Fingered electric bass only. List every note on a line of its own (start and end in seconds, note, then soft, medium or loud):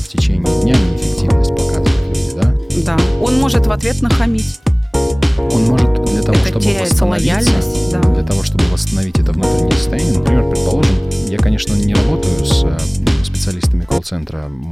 0.18 0.41 D#2 medium
0.46 0.84 G#1 loud
0.90 0.99 G#1 medium
1.02 1.14 G#1 medium
1.17 1.54 F#1 medium
1.58 2.24 F#1 medium
2.42 2.54 C#2 medium
2.70 3.22 F#1 medium
3.25 3.38 F#1 medium
3.41 3.78 C#2 loud
3.82 4.49 F#1 medium
4.94 5.07 C#2 medium
5.10 5.50 C#2 medium
5.50 6.02 G#1 medium
6.06 6.73 G#1 medium
6.91 7.03 D#2 medium
7.18 7.70 G#1 medium
7.75 7.87 G#1 medium
7.91 8.27 D#2 loud
8.31 8.97 G#1 loud
9.15 9.38 D#2 medium
9.43 9.81 G#1 medium
9.87 9.97 G#1 medium
9.99 10.11 G#1 medium
10.15 10.51 F#1 loud
10.55 11.21 F#1 medium
11.39 11.51 C#2 medium
11.67 12.19 F#1 loud
12.23 12.35 F#1 medium
12.39 12.75 C#2 loud
12.79 13.46 F#1 medium
13.91 13.99 C#2 medium